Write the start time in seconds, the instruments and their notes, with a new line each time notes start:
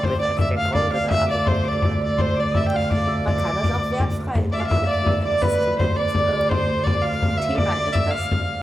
Already playing: hammered dulcimer D5 E5 G5
0.00 viola da gamba D2, hammered dulcimer C5, shawm C6, frame drum
0.05 fiddle C5
0.19 hammered dulcimer D5, fiddle D5, shawm D6
0.37 hammered dulcimer E5, shawm E6, frame drum
0.41 fiddle E5
0.56 hammered dulcimer F5, shawm F5, fiddle F5
0.73 hammered dulcimer D5, fiddle D5, shawm D6, frame drum
0.92 shawm F5, fiddle F5, hammered dulcimer F5
1.10 fiddle E5, hammered dulcimer E5, shawm E6, frame drum
1.27 hammered dulcimer D5, fiddle D5, shawm D6
1.45 hammered dulcimer C5, fiddle C5, shawm C6, frame drum
1.64 hammered dulcimer D5, shawm D6
1.68 fiddle D5
1.82 hammered dulcimer E5, frame drum
2.00 hammered dulcimer D5, fiddle D5
2.18 hammered dulcimer C5, fiddle C5, shawm C6, frame drum
2.36 hammered dulcimer D5, shawm D6
2.40 fiddle D5
2.54 hammered dulcimer E5, fiddle E5, shawm E6, frame drum
2.68 fiddle G5
2.74 shawm F5, hammered dulcimer F5, fiddle F5
2.90 hammered dulcimer D5, fiddle D5, shawm D6, frame drum
3.07 hammered dulcimer E5
3.26 hammered dulcimer D5, fiddle D5, shawm D6, frame drum
3.46 frame drum
3.64 frame drum
4.00 frame drum
4.35 viola da gamba D2, frame drum
4.52 fiddle D5 E5, hammered dulcimer D5, shawm D6, frame drum
4.56 fiddle D5 F5, hammered dulcimer D5, shawm D6
4.61 hammered dulcimer F5, shawm F5
4.67 fiddle E5, hammered dulcimer E5
4.71 shawm E6, frame drum
4.86 fiddle D5, hammered dulcimer D5
4.90 shawm D6
5.06 shawm E6, frame drum
5.24 fiddle D5, hammered dulcimer D5, shawm D6
5.42 fiddle B4, hammered dulcimer B4, shawm B5, frame drum
5.61 frame drum
5.78 hammered dulcimer C5, fiddle C5, shawm C6, frame drum
5.96 fiddle D5, hammered dulcimer D5, shawm D6
6.15 frame drum
6.33 hammered dulcimer D5
6.50 fiddle C5, hammered dulcimer C5, shawm C6, frame drum
6.69 frame drum
6.84 fiddle D5, shawm D6, frame drum
7.02 fiddle F5, shawm F5, hammered dulcimer F5
7.22 shawm F5, frame drum
7.38 fiddle E5, hammered dulcimer E5, shawm E6
7.57 fiddle D5, hammered dulcimer D5, shawm D6, frame drum
7.77 hammered dulcimer D5
7.93 fiddle E5, hammered dulcimer E5, shawm E6, frame drum
8.11 fiddle F5, shawm F5, hammered dulcimer F5, frame drum
8.32 frame drum
8.50 frame drum